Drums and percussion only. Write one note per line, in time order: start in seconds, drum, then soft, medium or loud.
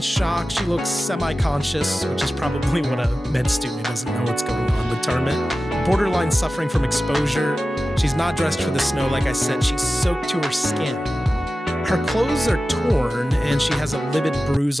0.16 kick medium
0.16 closed hi-hat loud
0.37 closed hi-hat medium
0.37 tambourine medium
0.57 clap loud
0.57 closed hi-hat medium
0.57 tambourine soft
0.78 closed hi-hat soft
0.78 tambourine soft
0.98 closed hi-hat loud
1.20 closed hi-hat medium
1.20 tambourine soft
1.40 kick loud
1.40 closed hi-hat medium
1.40 tambourine medium
1.60 closed hi-hat soft
1.60 tambourine soft
1.81 closed hi-hat medium
2.01 closed hi-hat medium
2.01 tambourine medium
2.22 clap loud
2.22 closed hi-hat medium
2.22 tambourine soft
2.43 closed hi-hat soft
2.43 tambourine soft
2.62 kick medium
2.62 closed hi-hat loud
2.84 closed hi-hat medium
2.84 tambourine medium
3.04 kick loud
3.04 closed hi-hat medium
3.04 tambourine soft
3.24 closed hi-hat soft
3.24 tambourine soft
3.45 kick loud
3.45 closed hi-hat loud
3.65 closed hi-hat medium
3.65 tambourine medium
3.85 clap loud
3.85 closed hi-hat medium
3.85 tambourine soft
4.07 closed hi-hat soft
4.07 tambourine soft
4.26 closed hi-hat medium
4.49 closed hi-hat medium
4.49 tambourine medium
4.68 kick loud
4.68 closed hi-hat medium
4.68 crash loud
4.68 tambourine soft
4.89 closed hi-hat soft
4.89 tambourine soft
5.10 closed hi-hat loud
5.30 closed hi-hat medium
5.30 tambourine medium
5.51 clap loud
5.51 closed hi-hat medium
5.51 tambourine soft
5.72 closed hi-hat soft
5.72 tambourine soft
5.92 kick medium
5.92 closed hi-hat loud
6.13 closed hi-hat medium
6.13 tambourine medium
6.33 kick loud
6.33 closed hi-hat medium
6.33 tambourine soft
6.54 closed hi-hat soft
6.54 tambourine soft
6.74 kick loud
6.74 closed hi-hat loud
6.95 closed hi-hat medium
6.95 tambourine medium
7.16 clap loud
7.16 closed hi-hat medium
7.16 tambourine medium
7.36 closed hi-hat soft
7.36 tambourine soft
7.57 closed hi-hat loud
7.77 closed hi-hat medium
7.77 tambourine medium
7.97 kick loud
7.97 closed hi-hat medium
7.97 tambourine soft
8.18 closed hi-hat soft
8.18 tambourine soft
8.38 closed hi-hat loud
8.58 closed hi-hat medium
8.58 tambourine medium
8.79 clap loud
8.79 closed hi-hat medium
8.79 tambourine soft
9.00 closed hi-hat soft
9.00 tambourine soft
9.21 kick medium
9.21 closed hi-hat medium
9.42 closed hi-hat medium
9.42 tambourine medium
9.62 kick loud
9.62 closed hi-hat medium
9.62 tambourine soft
9.82 closed hi-hat soft
9.82 tambourine soft
10.03 kick loud
10.03 closed hi-hat medium
10.23 closed hi-hat medium
10.23 tambourine medium
10.44 clap loud
10.44 closed hi-hat medium
10.44 tambourine soft
10.64 closed hi-hat soft
10.64 tambourine soft
10.86 closed hi-hat loud
11.06 closed hi-hat medium
11.06 tambourine medium
11.26 kick loud
11.26 closed hi-hat medium
11.26 tambourine soft
11.47 closed hi-hat soft
11.47 tambourine soft
11.67 closed hi-hat loud
11.88 closed hi-hat medium
11.88 tambourine medium
12.08 clap loud
12.08 closed hi-hat medium
12.08 tambourine soft
12.29 closed hi-hat soft
12.29 tambourine soft
12.49 kick medium
12.49 closed hi-hat loud
12.70 closed hi-hat medium
12.70 tambourine soft
12.90 kick loud
12.90 closed hi-hat medium
12.90 tambourine soft
13.10 closed hi-hat soft
13.10 tambourine soft
13.31 kick loud
13.31 closed hi-hat loud
13.52 closed hi-hat medium
13.52 tambourine medium
13.72 clap loud
13.72 closed hi-hat medium
13.72 tambourine soft
13.93 closed hi-hat soft
13.93 tambourine soft
14.13 closed hi-hat loud
14.33 closed hi-hat medium
14.33 tambourine medium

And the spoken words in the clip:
shock. She looks semi-conscious, which is probably what a med student who doesn't know what's going on would term it. Borderline suffering from exposure. She's not dressed for the snow, like I said. She's soaked to her skin. Her clothes are torn, and she has a livid bruise